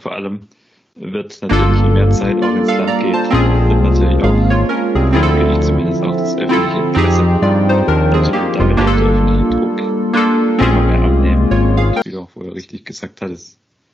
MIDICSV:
0, 0, Header, 1, 4, 480
1, 0, Start_track
1, 0, Tempo, 909091
1, 797, Time_signature, 4, 2, 24, 8
1, 6347, End_track
2, 0, Start_track
2, 0, Title_t, "Synth keys"
2, 0, Program_c, 0, 88
2, 789, Note_on_c, 0, 58, 82
2, 795, Note_on_c, 0, 62, 70
2, 802, Note_on_c, 0, 65, 71
2, 807, Note_on_c, 0, 69, 91
2, 901, Control_c, 0, 64, 127
2, 1039, Note_off_c, 0, 65, 0
2, 1042, Note_off_c, 0, 69, 0
2, 1278, Note_on_c, 0, 74, 59
2, 1280, Note_off_c, 0, 58, 0
2, 1280, Note_on_c, 0, 65, 49
2, 1284, Note_off_c, 0, 62, 0
2, 1410, Note_off_c, 0, 74, 0
2, 1411, Note_off_c, 0, 65, 0
2, 1417, Note_on_c, 0, 77, 67
2, 1420, Note_on_c, 0, 69, 60
2, 1512, Note_off_c, 0, 77, 0
2, 1514, Note_off_c, 0, 69, 0
2, 1518, Note_on_c, 0, 82, 66
2, 1521, Note_on_c, 0, 74, 53
2, 1650, Note_off_c, 0, 82, 0
2, 1652, Note_off_c, 0, 74, 0
2, 1655, Note_on_c, 0, 81, 64
2, 1658, Note_on_c, 0, 72, 52
2, 1745, Note_on_c, 0, 60, 82
2, 1752, Note_on_c, 0, 61, 73
2, 1758, Note_on_c, 0, 65, 71
2, 1764, Control_c, 0, 64, 0
2, 1765, Note_on_c, 0, 68, 90
2, 1872, Control_c, 0, 64, 127
2, 1883, Note_off_c, 0, 81, 0
2, 1885, Note_off_c, 0, 72, 0
2, 2231, Note_off_c, 0, 60, 0
2, 2233, Note_off_c, 0, 68, 0
2, 2234, Note_off_c, 0, 61, 0
2, 2237, Note_on_c, 0, 77, 61
2, 2238, Note_off_c, 0, 65, 0
2, 2239, Note_on_c, 0, 68, 50
2, 2369, Note_off_c, 0, 77, 0
2, 2370, Note_off_c, 0, 68, 0
2, 2377, Note_on_c, 0, 73, 62
2, 2381, Note_on_c, 0, 65, 56
2, 2473, Note_off_c, 0, 73, 0
2, 2475, Note_off_c, 0, 65, 0
2, 2477, Note_on_c, 0, 70, 67
2, 2481, Note_on_c, 0, 61, 56
2, 2609, Note_off_c, 0, 70, 0
2, 2611, Note_off_c, 0, 61, 0
2, 2615, Note_on_c, 0, 68, 62
2, 2620, Note_on_c, 0, 60, 51
2, 2700, Note_off_c, 0, 60, 0
2, 2707, Note_on_c, 0, 60, 79
2, 2713, Note_on_c, 0, 64, 71
2, 2718, Note_on_c, 0, 65, 73
2, 2720, Note_off_c, 0, 68, 0
2, 2723, Control_c, 0, 64, 0
2, 2726, Note_on_c, 0, 68, 73
2, 2760, Note_on_c, 0, 69, 86
2, 2761, Note_off_c, 0, 68, 0
2, 2801, Control_c, 0, 64, 127
2, 3199, Note_off_c, 0, 60, 0
2, 3203, Note_off_c, 0, 64, 0
2, 3205, Note_off_c, 0, 65, 0
2, 3226, Note_off_c, 0, 69, 0
2, 3427, Note_on_c, 0, 60, 79
2, 3435, Note_on_c, 0, 64, 69
2, 3441, Note_on_c, 0, 65, 71
2, 3448, Note_on_c, 0, 69, 81
2, 3661, Note_off_c, 0, 60, 0
2, 3667, Note_on_c, 0, 60, 82
2, 3674, Note_on_c, 0, 63, 73
2, 3676, Note_off_c, 0, 64, 0
2, 3679, Note_off_c, 0, 65, 0
2, 3681, Note_on_c, 0, 67, 74
2, 3682, Note_off_c, 0, 69, 0
2, 3684, Control_c, 0, 64, 0
2, 3687, Note_on_c, 0, 68, 94
2, 3763, Control_c, 0, 64, 127
2, 3912, Note_off_c, 0, 60, 0
2, 3916, Note_off_c, 0, 63, 0
2, 3919, Note_off_c, 0, 67, 0
2, 3920, Note_on_c, 0, 74, 59
2, 3922, Note_off_c, 0, 68, 0
2, 3922, Note_on_c, 0, 65, 51
2, 4051, Note_off_c, 0, 74, 0
2, 4052, Note_off_c, 0, 65, 0
2, 4061, Note_on_c, 0, 72, 66
2, 4064, Note_on_c, 0, 63, 56
2, 4155, Note_off_c, 0, 72, 0
2, 4156, Note_off_c, 0, 63, 0
2, 4161, Note_on_c, 0, 70, 66
2, 4164, Note_on_c, 0, 62, 53
2, 4291, Note_off_c, 0, 70, 0
2, 4293, Note_off_c, 0, 62, 0
2, 4297, Note_on_c, 0, 68, 67
2, 4301, Note_on_c, 0, 60, 57
2, 4392, Note_off_c, 0, 68, 0
2, 4395, Note_off_c, 0, 60, 0
2, 4398, Note_on_c, 0, 67, 65
2, 4402, Note_on_c, 0, 58, 57
2, 4530, Note_off_c, 0, 67, 0
2, 4532, Note_off_c, 0, 58, 0
2, 4540, Note_on_c, 0, 65, 59
2, 4542, Note_on_c, 0, 56, 51
2, 4631, Note_on_c, 0, 58, 81
2, 4637, Note_on_c, 0, 62, 77
2, 4638, Note_off_c, 0, 65, 0
2, 4644, Note_on_c, 0, 65, 68
2, 4645, Control_c, 0, 64, 0
2, 4650, Note_on_c, 0, 67, 72
2, 4683, Note_off_c, 0, 67, 0
2, 4684, Note_on_c, 0, 69, 91
2, 4746, Control_c, 0, 64, 127
2, 4767, Note_off_c, 0, 56, 0
2, 5122, Note_off_c, 0, 58, 0
2, 5125, Note_off_c, 0, 62, 0
2, 5128, Note_off_c, 0, 65, 0
2, 5148, Note_off_c, 0, 69, 0
2, 5351, Note_on_c, 0, 58, 81
2, 5356, Note_on_c, 0, 62, 70
2, 5362, Note_on_c, 0, 65, 69
2, 5370, Note_on_c, 0, 69, 86
2, 5589, Note_on_c, 0, 60, 83
2, 5594, Note_off_c, 0, 58, 0
2, 5595, Note_on_c, 0, 61, 76
2, 5596, Note_off_c, 0, 65, 0
2, 5597, Note_off_c, 0, 62, 0
2, 5602, Note_on_c, 0, 65, 74
2, 5603, Note_off_c, 0, 69, 0
2, 5605, Control_c, 0, 64, 0
2, 5608, Note_on_c, 0, 68, 91
2, 5705, Control_c, 0, 64, 127
2, 6075, Note_off_c, 0, 65, 0
2, 6078, Note_on_c, 0, 73, 59
2, 6081, Note_on_c, 0, 65, 52
2, 6083, Note_off_c, 0, 68, 0
2, 6210, Note_off_c, 0, 73, 0
2, 6211, Note_off_c, 0, 65, 0
2, 6216, Note_on_c, 0, 77, 66
2, 6220, Note_on_c, 0, 68, 55
2, 6273, Note_off_c, 0, 60, 0
2, 6276, Note_off_c, 0, 61, 0
2, 6312, Note_off_c, 0, 77, 0
2, 6314, Note_off_c, 0, 68, 0
2, 6317, Note_on_c, 0, 79, 67
2, 6319, Note_on_c, 0, 70, 57
2, 6347, Note_off_c, 0, 70, 0
2, 6347, Note_off_c, 0, 79, 0
2, 6347, End_track
3, 0, Start_track
3, 0, Title_t, "Analog synth pad"
3, 0, Program_c, 1, 89
3, 795, Note_on_c, 1, 55, 82
3, 795, Note_on_c, 1, 65, 71
3, 795, Note_on_c, 1, 69, 71
3, 796, Note_on_c, 1, 58, 83
3, 1747, Note_off_c, 1, 55, 0
3, 1747, Note_off_c, 1, 58, 0
3, 1747, Note_off_c, 1, 65, 0
3, 1747, Note_off_c, 1, 69, 0
3, 1758, Note_on_c, 1, 56, 84
3, 1758, Note_on_c, 1, 65, 94
3, 1759, Note_on_c, 1, 58, 76
3, 2708, Note_off_c, 1, 56, 0
3, 2708, Note_off_c, 1, 65, 0
3, 2709, Note_off_c, 1, 58, 0
3, 2718, Note_on_c, 1, 50, 82
3, 2719, Note_on_c, 1, 53, 86
3, 2719, Note_on_c, 1, 60, 74
3, 2719, Note_on_c, 1, 76, 74
3, 3668, Note_off_c, 1, 50, 0
3, 3668, Note_off_c, 1, 53, 0
3, 3668, Note_off_c, 1, 60, 0
3, 3668, Note_off_c, 1, 76, 0
3, 3677, Note_on_c, 1, 63, 79
3, 3678, Note_on_c, 1, 53, 81
3, 3678, Note_on_c, 1, 65, 95
3, 3678, Note_on_c, 1, 79, 76
3, 4628, Note_off_c, 1, 53, 0
3, 4628, Note_off_c, 1, 63, 0
3, 4628, Note_off_c, 1, 65, 0
3, 4628, Note_off_c, 1, 79, 0
3, 4638, Note_on_c, 1, 65, 73
3, 4639, Note_on_c, 1, 55, 83
3, 4639, Note_on_c, 1, 58, 85
3, 4640, Note_on_c, 1, 69, 71
3, 5588, Note_off_c, 1, 55, 0
3, 5588, Note_off_c, 1, 58, 0
3, 5588, Note_off_c, 1, 65, 0
3, 5589, Note_off_c, 1, 69, 0
3, 5598, Note_on_c, 1, 56, 85
3, 5599, Note_on_c, 1, 65, 93
3, 5600, Note_on_c, 1, 58, 74
3, 6347, Note_off_c, 1, 56, 0
3, 6347, Note_off_c, 1, 58, 0
3, 6347, Note_off_c, 1, 65, 0
3, 6347, End_track
4, 0, Start_track
4, 0, Title_t, "Analog synth bass"
4, 0, Program_c, 2, 38
4, 798, Note_on_c, 2, 31, 107
4, 1135, Note_off_c, 2, 31, 0
4, 1178, Note_on_c, 2, 34, 48
4, 1218, Note_off_c, 2, 34, 0
4, 1758, Note_on_c, 2, 34, 98
4, 1998, Note_on_c, 2, 36, 90
4, 2006, Note_off_c, 2, 34, 0
4, 2211, Note_off_c, 2, 36, 0
4, 2237, Note_on_c, 2, 32, 92
4, 2451, Note_off_c, 2, 32, 0
4, 2615, Note_on_c, 2, 36, 86
4, 2718, Note_on_c, 2, 38, 109
4, 2725, Note_off_c, 2, 36, 0
4, 3055, Note_off_c, 2, 38, 0
4, 3098, Note_on_c, 2, 41, 49
4, 3138, Note_off_c, 2, 41, 0
4, 3677, Note_on_c, 2, 41, 99
4, 3891, Note_off_c, 2, 41, 0
4, 3919, Note_on_c, 2, 43, 96
4, 4132, Note_off_c, 2, 43, 0
4, 4160, Note_on_c, 2, 39, 82
4, 4373, Note_off_c, 2, 39, 0
4, 4539, Note_on_c, 2, 29, 96
4, 4628, Note_off_c, 2, 29, 0
4, 4639, Note_on_c, 2, 31, 99
4, 4976, Note_off_c, 2, 31, 0
4, 5017, Note_on_c, 2, 34, 47
4, 5057, Note_off_c, 2, 34, 0
4, 5599, Note_on_c, 2, 34, 99
4, 5839, Note_on_c, 2, 36, 90
4, 5847, Note_off_c, 2, 34, 0
4, 6052, Note_off_c, 2, 36, 0
4, 6079, Note_on_c, 2, 32, 87
4, 6292, Note_off_c, 2, 32, 0
4, 6347, End_track
0, 0, End_of_file